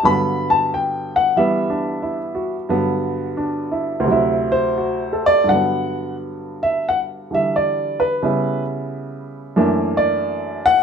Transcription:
upright piano
0.03 G2 D3 F#3 B3 B5
0.50 A5
0.74 G5
1.16 F#5
1.36 E3 G3 B3 E5
1.70 D4
2.03 E4
2.35 F#4
2.69 G2 D3 F#3 B3
3.37 D4
3.72 E4
4.00 D2
4.04 C3 F#3
4.11 E4
4.52 C5
4.78 F#4
5.13 A4
5.26 D5
5.44 G2 D3
5.49 F#3 F#5
5.54 B3
6.63 E5
6.89 F#5
7.31 D3 E3 G3 E5
7.56 D5
8.00 B4
8.23 C#3 G3 B3 E4
9.56 F#2 E3 A3 A#3 D4
9.97 D5
10.66 F#5

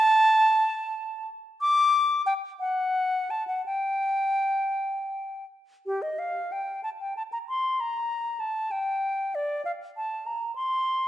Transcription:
flute
Already playing: A5
1.61 D6
2.26 G5
2.60 F#5
3.30 A5
3.47 F#5
3.66 G5
5.86 G4
6.02 D#5
6.19 F5
6.52 G5
6.83 A5
7.00 G5
7.17 A5
7.32 A#5
7.49 C6
7.80 A#5
8.40 A5
8.71 G5
9.35 D5
9.65 F5
9.97 A5
10.26 A#5
10.56 C6

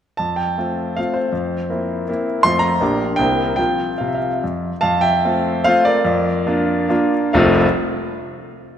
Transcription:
grand piano
0.17 F2 A5
0.36 G5
0.58 A3 C4 F4
0.96 A3 C4 F4 F5
1.14 C5
1.32 F2
1.70 A#3 C4 E4
2.09 A#3 C4 E4
2.43 F2 A3 C4 F4 C6
2.59 A#5
2.81 A#1 A#3 D4 G4
3.16 C2 A#3 C4 E4 G5
3.56 F3 C4 F4 G5
3.98 C3 F5
4.08 E5
4.15 F5
4.44 F2
4.81 F2 F5 A5
5.01 E5 G5
5.25 A3 C4 F4
5.64 A3 C4 F4 C5 F5
5.85 A#4 D5
6.05 F2
6.47 A#3 D4 F4
6.89 A#3 D4 F4
7.33 F1 C2 F3 A3 C4 F4 F5

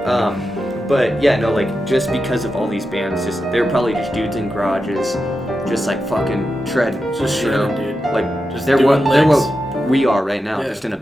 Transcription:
grand piano
Already playing: A#4 D5 F5
0.06 G2
0.56 G3 A#3 F4 C5
0.91 F4 C5
1.07 D2
1.43 F4 A#4 D5
1.57 G3 A#3 F4
1.91 D5
2.08 C2 G4 A#4 D#5
2.58 A#3 C4 D#4
2.93 A#4
3.10 F2 F#4 A4 D#5
3.43 D#5
3.60 F#3 A3 D#4 F4 D#5
3.95 C5 D5 F5
4.12 A#1
4.62 G3 A#3 C4 D4 C5
4.96 F4 G4 C5
5.15 F1
5.47 F4 G4 D5
5.65 G3 A#3 C4 D4
6.16 C2 E3 G4 A#4 E5
6.67 A#3 C4 E4
7.02 A#4
7.19 G1 E4 G4 C5
7.53 C5
7.69 A#3 C4 E4 E5
8.04 A4 D5 F5
8.20 F2
8.72 A3 D4 F4 F5
9.06 C5 D5 A5
9.23 C2
9.74 A3 D4 F4 D5
10.08 F5

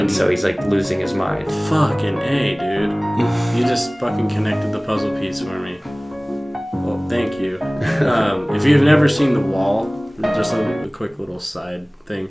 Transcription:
upright piano
Already playing: F#1 F#2 F#5
0.15 A#3 C#4 F#4 C#5
0.58 C#2 C#3 D#5
0.85 C#5
1.03 B3 C#4 F4 B4
1.29 A#4
1.46 G#1 G#2 G#4
1.90 G#1 G#2 B4
2.16 C#5
2.32 B3 C#4 F4
2.59 F5
2.76 G#1 G#2
3.02 A#5
3.19 A#1 A#2
3.63 A#3 C#4 F#4 F5
4.08 G#1 G#2 F#5
4.52 C4 D#4 G#4 D#5
4.96 C#2 C#3 C#5
5.40 A#3 C#4 F#4
5.85 C#2 C#3
6.11 C#5
6.28 G#3 C#4 F4
6.55 F#5
6.73 F#1 F#2
7.17 A#3 C#4 F#4 C#5
7.61 C#2 C#3 D#5
7.87 C#5
8.04 B3 C#4 F4 B4
8.32 A#4
8.48 G#1 G#2 G#4
8.92 B3 C#4 F4 B4
9.19 C#5
9.35 C#2 C#3
9.80 B3 C#4 F4
10.23 A#1 A#2 D#5
10.50 C#5
10.67 A#3 C#4 F#4 C#5

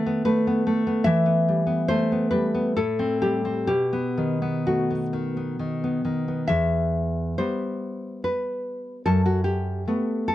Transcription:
nylon-string guitar
Already playing: D#3 A3 D#5
0.06 B3
0.25 A3 B4
0.47 B3
0.67 A3
0.87 B3
1.04 E3 E5
1.26 B3
1.49 G3
1.67 B3
1.88 A3 C5
2.12 B3
2.31 G3 B4
2.54 B3
2.77 A2 A4
2.99 C4
3.22 G3 G4
3.45 C4
3.67 B2 G4
3.93 B3
4.18 D#3
4.42 B3
4.67 A3 F#4
4.91 B3
5.13 D#3
5.37 B3
5.59 D#3
5.84 B3
6.05 D#3
6.28 B3
6.48 E2 E5
7.38 G3 B3 C5
8.24 B4
9.06 F#2 A4
9.26 F#4
9.44 G4
9.88 A3 B3
10.28 A4

